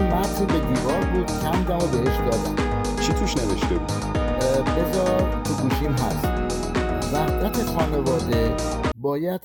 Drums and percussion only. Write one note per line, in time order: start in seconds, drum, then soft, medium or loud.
0.11 closed hi-hat soft
0.24 open hi-hat loud
0.24 tambourine medium
0.37 closed hi-hat medium
0.37 tambourine soft
0.50 kick loud
0.50 snare loud
0.50 clap medium
0.50 closed hi-hat soft
0.50 tambourine soft
0.63 closed hi-hat soft
0.63 high tom medium
0.76 clap medium
0.76 open hi-hat loud
0.76 tambourine medium
0.89 closed hi-hat soft
0.89 tambourine soft
1.02 kick loud
1.02 closed hi-hat soft
1.02 tambourine soft
1.15 closed hi-hat soft
1.28 open hi-hat loud
1.28 tambourine medium
1.41 closed hi-hat medium
1.41 high tom medium
1.41 tambourine soft
1.54 kick loud
1.54 snare loud
1.54 clap medium
1.54 closed hi-hat medium
1.54 tambourine soft
1.67 closed hi-hat soft
1.67 high tom medium
1.80 open hi-hat loud
1.80 tambourine medium
1.93 closed hi-hat medium
1.93 high tom medium
1.93 tambourine soft
2.06 kick loud
2.06 closed hi-hat medium
2.06 tambourine soft
2.19 closed hi-hat soft
2.32 open hi-hat loud
2.32 tambourine medium
2.45 closed hi-hat medium
2.45 tambourine soft
2.58 kick loud
2.58 snare loud
2.58 clap medium
2.58 closed hi-hat soft
2.58 tambourine soft
2.71 closed hi-hat soft
2.84 open hi-hat loud
2.84 tambourine medium
2.97 closed hi-hat medium
2.97 tambourine soft
3.10 kick loud
3.10 closed hi-hat medium
3.10 tambourine soft
3.23 closed hi-hat soft
3.36 open hi-hat loud
3.36 tambourine medium
3.50 closed hi-hat medium
3.50 tambourine soft
3.63 kick loud
3.63 snare loud
3.63 clap medium
3.63 closed hi-hat medium
3.63 tambourine soft
3.76 closed hi-hat soft
3.89 open hi-hat loud
3.89 high tom medium
3.89 tambourine medium
4.02 closed hi-hat medium
4.02 tambourine soft
4.15 kick loud
4.15 closed hi-hat medium
4.15 tambourine soft
4.28 closed hi-hat soft
4.41 open hi-hat loud
4.41 tambourine medium
4.54 closed hi-hat medium
4.54 tambourine soft
4.67 kick loud
4.67 snare loud
4.67 clap medium
4.67 closed hi-hat medium
4.67 tambourine soft
4.80 closed hi-hat soft
4.93 open hi-hat loud
4.93 tambourine medium
5.06 closed hi-hat medium
5.06 tambourine soft
5.19 kick loud
5.19 closed hi-hat medium
5.19 tambourine soft
5.32 closed hi-hat soft
5.45 open hi-hat loud
5.45 tambourine medium
5.58 closed hi-hat medium
5.58 high tom medium
5.58 tambourine soft
5.71 kick loud
5.71 snare loud
5.71 clap medium
5.71 closed hi-hat medium
5.71 tambourine soft
5.84 closed hi-hat soft
5.84 high tom medium
5.97 open hi-hat loud
5.97 tambourine medium
6.10 closed hi-hat medium
6.10 high tom medium
6.10 tambourine soft
6.24 kick loud
6.24 closed hi-hat medium
6.24 tambourine soft
6.37 closed hi-hat soft
6.50 open hi-hat loud
6.50 tambourine medium
6.63 closed hi-hat medium
6.63 tambourine soft
6.76 kick loud
6.76 snare loud
6.76 clap medium
6.76 closed hi-hat medium
6.76 tambourine soft
6.89 closed hi-hat soft
7.02 open hi-hat loud
7.02 tambourine medium
7.15 closed hi-hat medium
7.15 tambourine soft
7.28 kick loud
7.28 closed hi-hat medium
7.28 tambourine soft
7.41 closed hi-hat soft
7.54 open hi-hat loud
7.54 tambourine medium
7.67 closed hi-hat medium
7.67 tambourine soft
7.80 kick loud
7.80 snare loud
7.80 clap medium
7.80 closed hi-hat medium
7.80 tambourine soft
7.93 closed hi-hat soft
8.06 open hi-hat loud
8.06 high tom medium
8.06 tambourine medium
8.19 closed hi-hat medium
8.19 tambourine soft
8.32 kick loud
8.32 closed hi-hat medium
8.32 tambourine soft
8.45 closed hi-hat soft
8.58 open hi-hat loud
8.58 tambourine medium
8.71 closed hi-hat medium
8.71 tambourine soft
8.85 kick loud
8.85 snare loud
8.85 clap medium
8.85 closed hi-hat medium
8.85 tambourine soft